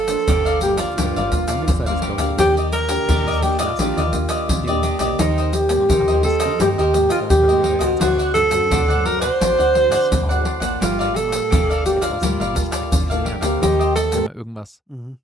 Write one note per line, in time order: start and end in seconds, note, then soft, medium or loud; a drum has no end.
0.00 0.17 G1 loud
0.00 0.24 G2 soft
0.00 0.62 A4 loud
0.08 0.56 F3 medium
0.08 0.56 A#3 soft
0.08 0.56 D4 medium
0.08 pandeiro medium
0.08 shaker medium
0.27 0.87 G1 loud
0.27 0.95 D3 soft
0.27 0.44 G4 soft
0.27 0.44 A#4 soft
0.27 0.44 D5 soft
0.27 0.44 F5 soft
0.27 pandeiro medium
0.27 shaker medium
0.27 surdo medium
0.45 0.78 A#4 medium
0.45 0.77 D5 medium
0.45 0.76 F5 medium
0.45 pandeiro soft
0.45 shaker soft
0.61 0.83 F3 medium
0.61 0.83 A#3 medium
0.61 0.83 D4 soft
0.61 0.79 G4 medium
0.61 pandeiro medium
0.61 shaker medium
0.77 1.99 F4 medium
0.77 0.96 A#4 medium
0.77 0.95 D5 medium
0.77 0.95 F5 medium
0.77 pandeiro medium
0.77 shaker medium
0.98 1.13 D2 medium
0.98 1.65 G2 medium
0.98 1.19 F3 medium
0.98 1.19 A#3 medium
0.98 1.19 D4 medium
0.98 1.14 G4 soft
0.98 1.15 A#4 soft
0.98 1.15 D5 medium
0.98 1.15 F5 medium
0.98 pandeiro medium
0.98 shaker medium
0.98 surdo medium
1.16 1.46 G1 medium
1.16 1.32 A#4 soft
1.16 1.32 D5 medium
1.16 1.32 F5 medium
1.16 pandeiro soft
1.16 shaker soft
1.32 1.66 F3 soft
1.32 1.66 A#3 medium
1.32 1.66 D4 medium
1.32 muted cavaquinho stroke soft
1.32 pandeiro medium
1.32 shaker medium
1.32 surdo medium
1.48 1.84 A#4 soft
1.48 1.84 D5 medium
1.48 1.83 F5 medium
1.48 pandeiro medium
1.48 shaker medium
1.68 2.13 G1 medium
1.68 2.35 D3 medium
1.68 pandeiro medium
1.68 shaker medium
1.68 surdo medium
1.86 2.16 F3 medium
1.86 2.16 A#3 medium
1.86 2.16 D4 medium
1.86 2.01 A#4 medium
1.86 2.02 D5 medium
1.86 2.02 F5 medium
1.86 pandeiro soft
1.86 shaker soft
2.02 2.19 G4 soft
2.02 2.18 A#4 soft
2.02 2.17 D5 medium
2.02 2.17 F5 soft
2.02 pandeiro medium
2.18 2.34 D2 medium
2.18 2.85 A#3 medium
2.18 2.85 D4 medium
2.18 2.85 G4 medium
2.18 2.36 A#4 medium
2.18 2.36 D5 medium
2.18 2.36 F5 medium
2.18 pandeiro medium
2.18 shaker medium
2.38 2.98 D#2 loud
2.38 3.05 D#3 medium
2.38 2.55 D4 soft
2.38 2.55 G4 soft
2.38 2.55 G4 medium
2.38 2.55 D5 soft
2.38 2.55 D#5 soft
2.38 pandeiro medium
2.38 shaker medium
2.38 surdo medium
2.57 2.72 G4 soft
2.57 2.72 D5 medium
2.57 2.72 D#5 medium
2.57 pandeiro soft
2.57 shaker soft
2.72 3.44 A#4 medium
2.72 muted cavaquinho stroke soft
2.72 pandeiro medium
2.72 shaker medium
2.88 3.37 A#3 soft
2.88 3.37 D4 medium
2.88 3.37 G4 medium
2.88 pandeiro medium
2.88 shaker medium
3.08 3.69 D#2 loud
3.08 3.75 A#2 medium
3.08 3.25 D4 soft
3.08 3.25 G4 medium
3.08 3.26 D5 medium
3.08 3.26 D#5 medium
3.08 pandeiro medium
3.08 shaker medium
3.08 surdo medium
3.27 3.59 G4 soft
3.27 3.57 D5 medium
3.27 3.58 D#5 medium
3.27 pandeiro soft
3.27 shaker soft
3.42 3.64 A#3 soft
3.42 3.64 D4 soft
3.42 3.59 G4 medium
3.42 3.64 G4 medium
3.42 pandeiro medium
3.42 shaker medium
3.59 4.79 F4 medium
3.59 3.77 G4 medium
3.59 3.76 D5 medium
3.59 3.77 D#5 medium
3.59 pandeiro medium
3.59 shaker medium
3.79 3.94 A#1 medium
3.79 4.46 D#3 soft
3.79 4.00 A#3 medium
3.79 3.95 D4 soft
3.79 4.00 D4 medium
3.79 3.96 G4 soft
3.79 4.00 G4 medium
3.79 3.96 D5 soft
3.79 3.96 D#5 medium
3.79 pandeiro medium
3.79 shaker medium
3.79 surdo medium
3.97 4.27 D#2 medium
3.97 4.12 G4 medium
3.97 4.12 D5 medium
3.97 4.12 D#5 medium
3.97 pandeiro soft
3.97 shaker soft
4.12 4.60 A#3 medium
4.12 4.61 D4 medium
4.12 4.61 G4 medium
4.12 muted cavaquinho stroke soft
4.12 pandeiro medium
4.12 shaker medium
4.12 surdo medium
4.29 4.65 G4 medium
4.29 4.64 D5 medium
4.29 4.65 D#5 medium
4.29 pandeiro medium
4.29 shaker medium
4.49 4.94 D#2 medium
4.49 5.16 A#2 medium
4.49 pandeiro medium
4.49 shaker medium
4.49 surdo medium
4.67 4.97 A#3 medium
4.67 4.97 D4 medium
4.67 4.97 G4 medium
4.67 4.82 G4 medium
4.67 4.83 D5 medium
4.67 4.82 D#5 medium
4.67 pandeiro soft
4.67 shaker soft
4.83 5.00 D4 soft
4.83 5.00 G4 soft
4.83 4.98 D5 medium
4.83 4.99 D#5 medium
4.83 pandeiro medium
4.83 shaker medium
4.99 5.16 A#1 medium
4.99 5.65 A#3 medium
4.99 5.66 C4 medium
4.99 5.66 G4 medium
4.99 5.18 G4 medium
4.99 5.17 D5 medium
4.99 5.17 D#5 medium
4.99 pandeiro medium
4.99 shaker medium
5.19 5.79 D#2 loud
5.19 5.86 D#3 soft
5.19 5.55 D#4 medium
5.19 5.36 D#4 soft
5.19 5.36 A#4 soft
5.19 5.36 C5 soft
5.19 5.37 D#5 soft
5.19 pandeiro medium
5.19 shaker medium
5.19 surdo medium
5.38 5.53 A#4 soft
5.38 5.53 C5 medium
5.38 5.53 D#5 medium
5.38 pandeiro soft
5.38 shaker soft
5.53 6.24 G4 medium
5.53 muted cavaquinho stroke soft
5.53 pandeiro medium
5.53 shaker medium
5.69 6.18 A#3 medium
5.69 6.18 C4 medium
5.69 6.19 G4 medium
5.69 pandeiro medium
5.69 shaker medium
5.89 6.49 D#2 loud
5.89 6.57 D#3 soft
5.89 6.06 D#4 soft
5.89 6.06 A#4 medium
5.89 6.06 C5 medium
5.89 6.06 D#5 medium
5.89 pandeiro medium
5.89 shaker medium
5.89 surdo medium
6.08 6.40 A#4 medium
6.08 6.39 C5 medium
6.08 6.39 D#5 medium
6.08 pandeiro soft
6.08 shaker soft
6.23 6.54 A#3 medium
6.23 6.54 C4 soft
6.23 6.54 G4 medium
6.23 6.57 A4 medium
6.23 pandeiro medium
6.40 6.58 A#4 medium
6.40 6.58 C5 medium
6.40 6.57 D#5 medium
6.40 pandeiro medium
6.40 shaker medium
6.59 6.75 G2 loud
6.59 7.27 D#3 medium
6.59 6.81 A#3 medium
6.59 6.81 C4 medium
6.59 6.76 D#4 soft
6.59 6.81 G4 medium
6.59 6.69 G4 medium
6.59 6.76 A#4 soft
6.59 6.77 C5 soft
6.59 6.77 D#5 medium
6.59 pandeiro medium
6.59 shaker medium
6.59 surdo medium
6.78 7.08 D#2 medium
6.78 7.10 G4 medium
6.78 6.92 A#4 medium
6.78 6.93 C5 medium
6.78 6.93 D#5 medium
6.78 pandeiro soft
6.78 shaker soft
6.93 7.42 A#3 medium
6.93 7.42 C4 soft
6.93 7.42 G4 medium
6.93 muted cavaquinho stroke soft
6.93 pandeiro medium
6.93 shaker medium
7.09 7.19 F4 medium
7.09 7.46 A#4 soft
7.09 7.45 C5 medium
7.09 7.45 D#5 medium
7.09 pandeiro medium
7.09 shaker medium
7.30 7.75 D#2 medium
7.30 7.97 D#3 medium
7.30 7.79 G4 medium
7.30 pandeiro medium
7.30 shaker medium
7.30 surdo medium
7.48 7.78 A#3 medium
7.48 7.78 C4 medium
7.48 7.79 G4 medium
7.48 7.63 A#4 medium
7.48 7.63 C5 soft
7.48 7.63 D#5 medium
7.48 pandeiro soft
7.48 shaker soft
7.63 7.81 D#4 soft
7.63 7.79 A#4 soft
7.63 7.79 C5 soft
7.63 7.78 D#5 soft
7.63 pandeiro medium
7.79 7.96 C#2 medium
7.79 8.46 C4 medium
7.79 8.47 F#4 medium
7.79 8.47 A4 medium
7.79 7.98 A#4 medium
7.79 7.98 C5 medium
7.79 7.97 D#5 medium
7.79 pandeiro medium
7.79 shaker medium
7.99 8.60 D2 loud
7.99 8.67 D3 medium
7.99 8.16 D4 soft
7.99 8.33 F#4 medium
7.99 8.16 C5 soft
7.99 8.17 D5 medium
7.99 8.17 F#5 medium
7.99 pandeiro medium
7.99 shaker medium
7.99 surdo medium
8.18 8.33 C5 soft
8.18 8.33 D5 medium
8.18 8.33 F#5 medium
8.18 pandeiro soft
8.18 shaker soft
8.34 9.07 A4 loud
8.34 muted cavaquinho stroke soft
8.34 pandeiro medium
8.34 shaker medium
8.50 8.99 C4 medium
8.50 8.99 F#4 medium
8.50 8.99 A4 medium
8.50 pandeiro medium
8.50 shaker medium
8.71 9.31 D2 loud
8.71 9.38 A2 soft
8.71 8.87 D4 medium
8.71 8.87 C5 medium
8.71 8.88 D5 medium
8.71 8.87 F#5 medium
8.71 pandeiro medium
8.71 shaker medium
8.71 surdo medium
8.88 9.21 C5 medium
8.88 9.20 D5 medium
8.88 9.19 F#5 medium
8.88 pandeiro soft
8.88 shaker soft
9.05 9.26 C4 medium
9.05 9.26 F#4 medium
9.05 9.26 A4 medium
9.05 9.21 A#4 medium
9.05 pandeiro medium
9.20 9.39 C5 medium
9.20 10.42 C5 loud
9.20 9.38 D5 medium
9.20 9.38 F#5 medium
9.20 pandeiro medium
9.20 shaker medium
9.40 9.56 A1 loud
9.40 10.08 D3 medium
9.40 9.62 C4 medium
9.40 9.57 D4 soft
9.40 9.62 F#4 medium
9.40 9.62 A4 medium
9.40 9.57 C5 soft
9.40 9.58 D5 medium
9.40 9.57 F#5 soft
9.40 pandeiro medium
9.40 shaker medium
9.40 surdo medium
9.58 9.89 D2 medium
9.58 9.73 C5 medium
9.58 9.74 D5 medium
9.58 9.74 F#5 medium
9.58 pandeiro soft
9.58 shaker soft
9.74 10.09 C4 soft
9.74 10.09 F#4 medium
9.74 10.09 A4 medium
9.74 muted cavaquinho stroke soft
9.74 pandeiro soft
9.91 10.27 C5 soft
9.91 10.26 D5 medium
9.91 10.26 F#5 medium
9.91 pandeiro medium
9.91 shaker medium
10.11 10.56 D2 medium
10.11 10.78 A2 medium
10.11 pandeiro medium
10.11 shaker medium
10.11 surdo medium
10.29 10.59 C4 medium
10.29 10.59 F#4 medium
10.29 10.59 A4 medium
10.29 10.44 C5 soft
10.29 10.44 D5 medium
10.29 10.45 F#5 medium
10.29 pandeiro soft
10.29 shaker soft
10.44 10.62 D4 soft
10.44 10.61 C5 soft
10.44 10.60 D5 medium
10.44 10.59 F#5 soft
10.44 pandeiro medium
10.60 10.77 A1 medium
10.60 11.27 A#3 medium
10.60 11.28 F4 medium
10.60 11.28 A4 medium
10.60 10.79 C5 soft
10.60 10.79 D5 medium
10.60 10.78 F#5 medium
10.60 pandeiro medium
10.60 shaker medium
10.80 11.41 G1 loud
10.80 11.49 G3 soft
10.80 11.17 F4 medium
10.80 10.97 G4 soft
10.80 10.97 A#4 soft
10.80 10.98 D5 soft
10.80 10.98 F5 soft
10.80 pandeiro medium
10.80 shaker medium
10.80 surdo medium
10.99 11.13 A#4 medium
10.99 11.14 D5 medium
10.99 11.14 F5 medium
10.99 pandeiro soft
10.99 shaker soft
11.14 11.86 A4 loud
11.14 muted cavaquinho stroke soft
11.14 pandeiro medium
11.14 shaker medium
11.31 11.80 A#3 medium
11.31 11.80 F4 soft
11.31 11.80 A4 medium
11.31 pandeiro medium
11.31 shaker medium
11.50 12.11 G1 loud
11.50 12.18 D3 medium
11.50 11.67 G4 soft
11.50 11.68 A#4 soft
11.50 11.68 D5 medium
11.50 11.68 F5 medium
11.50 pandeiro medium
11.50 shaker medium
11.50 surdo loud
11.70 12.02 A#4 soft
11.70 12.01 D5 medium
11.70 12.00 F5 medium
11.70 pandeiro soft
11.70 shaker soft
11.85 12.07 A#3 soft
11.85 12.07 F4 soft
11.85 12.04 G4 medium
11.85 12.07 A4 medium
11.85 pandeiro medium
11.85 shaker medium
12.01 13.26 F4 medium
12.01 12.20 A#4 medium
12.01 12.19 D5 medium
12.01 12.19 F5 medium
12.01 pandeiro medium
12.01 shaker medium
12.21 12.37 D2 medium
12.21 12.89 G3 medium
12.21 12.43 A#3 medium
12.21 12.43 F4 medium
12.21 12.38 G4 soft
12.21 12.43 A4 medium
12.21 12.39 A#4 medium
12.21 12.39 D5 medium
12.21 12.39 F5 medium
12.21 pandeiro medium
12.21 shaker medium
12.21 surdo medium
12.40 12.70 G1 medium
12.40 12.55 A#4 medium
12.40 12.55 D5 medium
12.40 12.56 F5 medium
12.40 pandeiro soft
12.40 shaker soft
12.55 13.03 A#3 medium
12.55 13.04 F4 soft
12.55 13.04 A4 medium
12.55 muted cavaquinho stroke soft
12.55 pandeiro medium
12.55 shaker medium
12.55 surdo medium
12.71 13.08 A#4 medium
12.71 13.07 D5 medium
12.71 13.07 F5 medium
12.71 pandeiro medium
12.71 shaker medium
12.92 13.37 G1 loud
12.92 13.59 D3 medium
12.92 pandeiro medium
12.92 shaker medium
12.92 surdo medium
13.10 13.40 A#3 medium
13.10 13.40 F4 medium
13.10 13.40 A4 medium
13.10 13.24 A#4 soft
13.10 13.25 D5 medium
13.10 13.26 F5 medium
13.10 pandeiro soft
13.10 shaker soft
13.25 13.42 G4 soft
13.25 13.41 A#4 medium
13.25 13.40 D5 soft
13.25 13.40 F5 medium
13.25 pandeiro medium
13.41 13.58 D2 medium
13.41 14.08 A#3 medium
13.41 14.08 C4 medium
13.41 14.09 G4 medium
13.41 13.60 A#4 medium
13.41 13.59 D5 medium
13.41 13.59 F5 medium
13.41 pandeiro medium
13.41 shaker medium
13.61 14.22 D#2 loud
13.61 14.27 D#3 soft
13.61 13.78 D#4 soft
13.61 13.78 G4 soft
13.61 13.95 G4 medium
13.61 13.79 C5 soft
13.61 13.78 D#5 soft
13.61 pandeiro medium
13.61 shaker medium
13.61 surdo medium
13.79 13.94 G4 soft
13.79 13.95 C5 medium
13.79 13.95 D#5 medium
13.79 pandeiro soft
13.79 shaker soft
13.95 14.27 A4 medium
13.95 muted cavaquinho stroke soft
13.95 pandeiro medium
13.95 shaker medium
14.12 14.27 A#3 medium
14.12 14.27 C4 medium
14.12 14.27 G4 medium
14.12 pandeiro medium
14.12 shaker medium